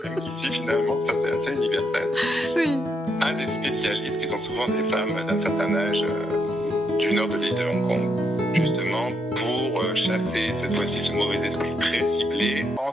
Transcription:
\new Staff \with { instrumentName = "Nylon-string guitar" } { \time 6/8 \key e \major \tempo 4. = 47 << { r4 b'8 r4. | r4 a'8 r4. | r4 gis'8 r4. | r4 a'8 r4. |
r4 gis'8 r4. | } \\ { e16 e'16 b16 gis'8 gis'16 b'16 gis'16 b'16 gis'16 b16 e'16 | e16 e'16 a16 fis'8 fis'16 a'16 fis'16 a'16 fis'16 a16 e'16 | e16 gis16 e'16 gis8 e'16 gis'16 e'16 gis'16 e'16 gis16 e'16 | b,16 fis16 a16 dis'8 dis'16 a'16 dis'16 a'16 dis'16 a16 fis16 |
e,16 b,16 gis16 e'8 e'16 gis'16 e'16 gis'16 e'16 gis16 b,16 | } >> }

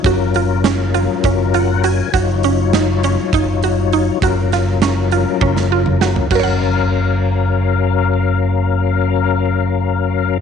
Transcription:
<<
  \new Staff \with { instrumentName = "Synth arpeggio sound" } { \time 7/8 \key fis \major \tempo 4 = 101 fis'8 eis'8 cis'8 eis'8 cis'8 eis'8 fis'8 | fis'8 cis'8 dis'8 cis'8 dis'8 fis'8 dis'8 | fis'8 eis'8 cis'8 eis'8 cis'8 eis'8 fis'8 | <fis' ais' cis'' fis''>2.~ <fis' ais' cis'' fis''>8~ |
<fis' ais' cis'' fis''>2.~ <fis' ais' cis'' fis''>8 | }
  \new Staff \with { instrumentName = "Tonewheel organ" } { \time 7/8 \key fis \major << { r2 r8 fis''8 gis''8 | r2. r8 | r2. r8 | r2. r8 |
r2. r8 | } \\ { <fis cis' eis' ais'>2.~ <fis cis' eis' ais'>8 | <fis dis' eis' cis''>2.~ <fis dis' eis' cis''>8 | <fis cis' eis' ais'>2.~ <fis cis' eis' ais'>8 | <fis cis' ais' eis''>2.~ <fis cis' ais' eis''>8~ |
<fis cis' ais' eis''>2.~ <fis cis' ais' eis''>8 | } >> }
  \new Staff \with { instrumentName = "Fingered electric bass" } { \clef bass \time 7/8 \key fis \major fis,,2 fis,,4. | fis,,2 fis,,4. | fis,,2 fis,,4. | fis,,2.~ fis,,8~ |
fis,,2.~ fis,,8 | }
  \new DrumStaff \with { instrumentName = "Drums" } \drummode { \time 7/8 <hh bd>8 hh8 <hh sn>8 hh8 <hh bd>8 hh8 hh8 | <hh bd>8 hh8 <hh sn>8 hh8 <hh bd>8 hh8 hh8 | <hh bd>8 <hh sn>8 <hh sn>8 hh8 <bd tommh>16 sn8 toml16 sn16 tomfh16 | <cymc bd>4 r4 r4. |
r4 r4 r4. | }
>>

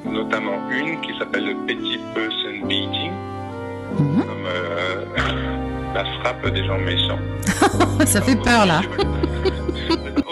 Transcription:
<<
  \new Staff \with { instrumentName = "Horn section" } { \time 6/8 \key g \phrygian \tempo 4. = 47 << { a'4. fis'8 e'8 fis'8 | g'4 bes'8 b'4 r8 | g'4. bes'4 r8 | b'4. b'4 r8 | } \\ { <c' fis'>4. r4. | <c' d'>4. <d' f'>4. | <bes ees'>4. <d' ees'>4. | <d' f'>4. <d' f'>4. | } >> }
  \new Staff \with { instrumentName = "Grand piano" } { \time 6/8 \key g \phrygian <a c' d' e' fis'>4 r8 <a c' d' e' a'>4 r8 | <g c' d' f' g'>4 r8 <ees aes b f' g'>4 r8 | <bes c' ees' g' d''>4 r8 <ees bes c' g' d''>4 r8 | <aes bes b d' f' g'>4 r8 <aes b d' f' aes'>4 r8 | }
  \new Staff \with { instrumentName = "Grand piano" } { \clef bass \time 6/8 \key g \phrygian d4. r4. | g,4. g,4. | c4. r4. | g,4. r4. | }
  \new Staff \with { instrumentName = "Tonewheel organ" } { \time 6/8 \key g \phrygian r2. | r2. | <ees c' bes' d''>2. | <f aes b g''>2. | }
  \new Staff \with { instrumentName = "Fingered electric bass" } { \clef bass \time 6/8 \key g \phrygian r2. | r2. | c,4. g,,4. | g,,4. d,4. | }
>>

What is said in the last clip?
Notamment une qui s'appelle le Petit Person Beating, mhm. comme euh, la frappe des gens méchants. ça fait peur là. C'est pas